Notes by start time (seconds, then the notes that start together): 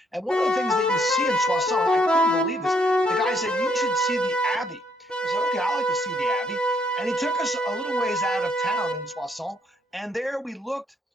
0.30 F#4
0.69 A4
0.89 B4
1.10 C5
1.28 B4
1.48 B4
1.67 A4
1.87 F#4
2.07 E4
2.64 F#4
3.05 A4
3.25 B4
3.46 C5
3.66 B4
5.10 B4